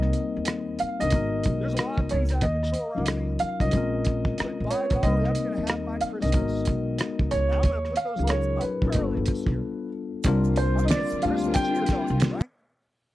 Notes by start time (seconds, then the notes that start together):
Already playing: C2 G3 A#3 C4 D#4 A#4 D#5
0.02 cross-stick
0.13 closed hi-hat
0.37 D#2
0.45 cross-stick, closed hi-hat
0.79 F5, muted upright bass stroke, closed hi-hat
1.00 C2 G3 C4 D4 D#4 D#5, closed hi-hat
1.04 A#4
1.10 G#1 G#3 B3 D#4, kick, closed hi-hat
1.15 F#4 A#4
1.44 B1, kick, cross-stick, closed hi-hat
1.77 cross-stick, closed hi-hat
1.98 C#2, kick
2.09 C#2 C#5, closed hi-hat
2.29 cross-stick, closed hi-hat
2.41 D#2 D#5, kick, closed hi-hat
2.63 cross-stick
2.74 closed hi-hat
2.95 C#2 F#3 C#4 D#4 F4
2.99 A#4
3.06 cross-stick, closed hi-hat
3.39 F5, muted upright bass stroke, closed hi-hat
3.60 C2 F#3 C#4 D#4 F4 D#5, kick, closed hi-hat
3.64 A#4
3.71 A#1 G#3 C4 C#4, kick, closed hi-hat
3.76 F4 A#4
4.05 kick, cross-stick, closed hi-hat
4.25 kick
4.38 muted upright bass stroke, cross-stick, closed hi-hat
4.60 A#1
4.70 C#5, closed hi-hat
4.90 A#1, kick, cross-stick, closed hi-hat
5.03 C2 G3 A#3 C4 D#4 D#5, kick, closed hi-hat
5.07 A#4
5.24 cross-stick
5.35 closed hi-hat
5.58 D#2
5.67 cross-stick, closed hi-hat
6.01 F5, muted upright bass stroke, closed hi-hat
6.21 C2 G3 C4 D4 D#4 D#5, closed hi-hat
6.25 A#4
6.32 G#1 G#3 B3 D#4 F#4, kick, closed hi-hat
6.37 A#4
6.65 B1, kick, cross-stick, closed hi-hat
6.98 cross-stick, closed hi-hat
7.19 C#2, kick
7.31 C#2 C#5, closed hi-hat
7.52 cross-stick
7.63 D#2, kick, closed hi-hat
7.85 cross-stick
7.96 F5, closed hi-hat
8.16 C#2 F#3 C#4 D#4 F4
8.21 G#4
8.27 A#4 C#5, cross-stick, closed hi-hat
8.61 B4, muted upright bass stroke, closed hi-hat
8.82 A#1 F#3 C#4 D#4 F4, kick
8.86 A#4
8.92 G1 G3 A#3, kick, closed hi-hat
8.97 D4 F4 A4
9.02 B3
9.17 G1
9.26 kick, closed hi-hat
9.46 B1, kick
10.23 C2 D3 G3 A#3 C4 D4 F4, kick, closed hi-hat, shaker
10.28 F4 A#4
10.44 shaker
10.56 C5, closed hi-hat
10.78 shaker
10.84 D#5, closed hi-hat
10.90 D5, finger snap, snare, shaker
11.11 muted upright bass stroke, shaker
11.22 D2 G3 C4 D4 F5, closed hi-hat
11.26 F4 G4
11.43 G3 C4 D4 F4, shaker
11.48 A#4
11.54 G5, kick, closed hi-hat, shaker
11.75 shaker
11.86 muted upright bass stroke, kick, snare, closed hi-hat, shaker
12.08 C2, shaker
12.20 finger snap, snare, closed hi-hat, shaker